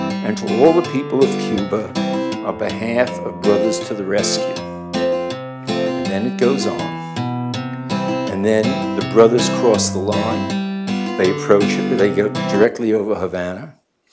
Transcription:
0.10 0.46 G3 medium
0.47 0.65 G3 medium
0.47 0.65 B3 medium
0.47 0.64 F4 medium
0.65 0.84 B3 medium
0.65 0.83 F4 medium
0.84 1.55 D3 medium
1.21 1.57 G3 loud
1.21 1.57 B3 medium
1.21 1.58 F4 loud
1.58 2.29 C3 medium
1.95 2.13 E3 medium
1.95 2.14 G3 medium
1.95 2.14 C4 medium
1.95 2.12 E4 medium
2.13 2.33 C4 soft
2.13 2.32 E4 medium
2.32 2.68 A2 medium
2.69 3.05 G2 medium
3.07 3.78 F2 medium
3.44 3.62 F3 medium
3.44 3.62 A3 medium
3.44 3.62 C4 medium
3.44 3.62 F4 medium
3.63 3.82 C4 medium
3.63 3.81 F4 medium
3.81 4.52 C3 medium
4.18 4.36 F3 medium
4.18 4.36 A3 loud
4.18 4.37 C4 medium
4.18 4.36 F4 medium
4.37 4.56 C4 soft
4.37 4.55 F4 medium
4.56 5.27 F2 loud
4.93 5.11 F3 medium
4.93 5.11 A3 medium
4.93 5.12 C4 loud
4.93 5.11 F4 medium
5.12 5.30 C4 medium
5.12 5.30 F4 medium
5.30 6.01 C3 loud
5.67 5.85 F3 medium
5.67 5.86 A3 loud
5.67 5.86 C4 loud
5.67 5.85 F4 loud
5.86 6.05 C4 medium
5.86 6.04 F4 medium
6.05 6.40 G3 medium
6.41 6.59 G3 medium
6.41 6.60 B3 medium
6.41 6.59 F4 medium
6.60 6.79 B3 medium
6.60 6.78 F4 medium
6.79 7.14 E3 medium
7.16 7.51 B2 medium
7.54 8.24 C3 medium
7.90 8.08 E3 medium
7.90 8.08 G3 medium
7.90 8.08 C4 medium
7.90 8.07 E4 medium
8.08 8.27 C4 soft
8.08 8.26 E4 medium
8.27 8.98 G2 medium
8.63 8.82 E3 medium
8.63 8.82 G3 loud
8.63 8.82 C4 medium
8.63 8.81 E4 loud
8.82 9.01 C4 soft
8.82 9.00 E4 medium
9.01 9.72 C3 medium
9.38 9.56 E3 medium
9.38 9.56 G3 medium
9.38 9.56 C4 medium
9.38 9.55 E4 medium
9.56 9.75 C4 medium
9.56 9.74 E4 medium
9.74 10.46 G2 medium
10.12 10.30 E3 medium
10.12 10.31 G3 medium
10.12 10.31 C4 medium
10.12 10.30 E4 loud
10.31 10.50 C4 medium
10.31 10.49 E4 medium
10.50 10.86 G3 medium
10.87 11.05 G3 medium
10.87 11.05 B3 medium
10.87 11.05 F4 medium
11.06 11.25 B3 medium
11.06 11.24 F4 medium
11.24 11.95 D3 medium
11.60 11.96 G3 medium
11.60 11.97 B3 loud
11.60 11.97 F4 loud
11.98 12.64 C3 medium
12.35 12.53 E3 medium
12.35 12.53 G3 medium
12.35 12.54 C4 medium
12.35 12.53 E4 medium
12.54 12.64 C4 soft
12.54 12.64 E4 medium

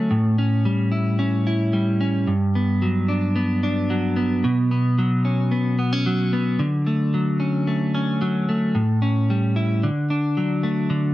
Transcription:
0.00 0.11 D3 medium
0.00 0.17 F#3 medium
0.00 0.38 A3 medium
0.00 0.38 C#4 medium
0.11 2.27 A2 medium
0.38 1.18 C#4 medium
0.65 1.73 G3 medium
0.92 1.46 E4 medium
1.19 1.99 C#4 medium
1.47 2.33 E4 medium
1.73 2.82 G3 medium
2.01 2.33 C#4 medium
2.27 4.43 G2 medium
2.55 3.35 B3 medium
2.82 3.90 F#3 medium
3.08 3.62 D4 medium
3.36 4.16 B3 medium
3.63 4.49 D4 medium
3.90 4.98 F#3 medium
4.16 4.71 B3 medium
4.44 6.59 B2 medium
4.71 5.50 B3 medium
4.98 6.06 F#3 medium
5.25 5.78 C#4 medium
5.51 5.77 B3 medium
5.79 5.93 B3 medium
5.93 6.65 C#4 medium
6.06 7.13 F#3 medium
6.33 6.65 B3 medium
6.59 8.75 D3 medium
6.86 7.67 A3 medium
7.14 8.20 F#3 medium
7.40 7.93 C#4 medium
7.67 8.48 A3 medium
7.95 8.81 C#4 medium
8.21 8.81 F#3 medium
8.49 9.02 A3 medium
8.75 9.88 A2 medium
9.02 9.89 C#4 medium
9.30 9.89 G3 medium
9.56 9.89 E4 medium
9.83 10.90 D3 medium
10.10 11.13 D4 medium
10.37 11.13 F#3 medium
10.63 11.13 A3 medium
10.90 11.13 D3 medium

